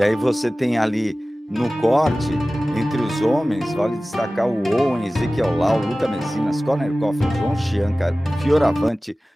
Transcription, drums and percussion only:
2.06 frame drum, darbuka dum
2.58 darbuka ka
3.61 darbuka ka
4.13 darbuka tek, frame drum
5.15 frame drum, darbuka dum
5.67 darbuka tek, frame drum
6.18 darbuka tek, frame drum
6.44 darbuka ka
6.70 darbuka ka
7.20 darbuka dum, frame drum
7.73 darbuka ka

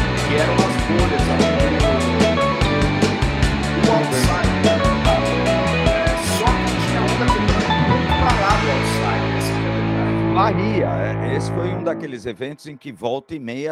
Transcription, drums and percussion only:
0.17 closed hi-hat
0.38 closed hi-hat
0.58 snare, closed hi-hat
0.79 kick, closed hi-hat
0.99 kick, closed hi-hat
1.19 kick, closed hi-hat
1.39 snare, closed hi-hat
1.60 kick, closed hi-hat
1.80 kick, closed hi-hat
2.00 closed hi-hat
2.20 snare, closed hi-hat
2.41 closed hi-hat
2.61 kick, closed hi-hat
2.82 kick, closed hi-hat
3.02 snare, closed hi-hat
3.22 kick, closed hi-hat
3.43 kick, closed hi-hat
3.63 closed hi-hat
3.83 snare, closed hi-hat
4.04 closed hi-hat
4.24 kick, closed hi-hat
4.44 kick, closed hi-hat
4.64 snare, closed hi-hat
4.84 kick, closed hi-hat
5.05 kick, closed hi-hat
5.25 closed hi-hat
5.46 closed hi-hat
5.67 closed hi-hat
5.86 kick, closed hi-hat
6.07 kick, closed hi-hat
6.27 closed hi-hat
6.47 kick, closed hi-hat
6.67 closed hi-hat
6.87 closed hi-hat
7.08 closed hi-hat
7.28 kick, closed hi-hat
7.48 kick, snare
7.59 snare
7.79 high tom
7.89 mid tom
8.09 floor tom
8.19 floor tom
8.30 kick, ride
8.50 kick, ride

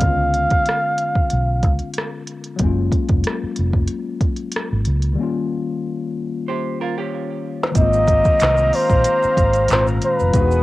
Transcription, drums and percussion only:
0.01 kick, closed hi-hat
0.34 closed hi-hat
0.50 kick, closed hi-hat
0.66 cross-stick, closed hi-hat
0.98 closed hi-hat
1.15 kick
1.30 closed hi-hat
1.63 kick, closed hi-hat
1.79 closed hi-hat
1.94 closed hi-hat
1.98 cross-stick
2.27 closed hi-hat
2.44 closed hi-hat
2.59 kick, closed hi-hat
2.92 kick, closed hi-hat
3.09 kick, closed hi-hat
3.24 cross-stick, closed hi-hat
3.56 closed hi-hat
3.73 kick
3.88 closed hi-hat
4.21 kick, closed hi-hat
4.36 closed hi-hat
4.52 closed hi-hat
4.56 cross-stick
4.85 closed hi-hat
5.02 closed hi-hat
7.63 snare
7.75 kick, closed hi-hat, maracas
7.93 maracas
8.07 kick, closed hi-hat, maracas
8.25 kick, maracas
8.40 finger snap, snare, clap, closed hi-hat, maracas
8.57 maracas
8.73 open hi-hat
8.90 kick, maracas
9.04 closed hi-hat, maracas
9.23 maracas
9.37 kick, closed hi-hat, maracas
9.53 closed hi-hat, maracas
9.68 finger snap, clap, closed hi-hat, maracas
9.73 snare
9.87 maracas
10.02 closed hi-hat, maracas
10.20 maracas
10.33 kick, closed hi-hat, maracas
10.51 maracas

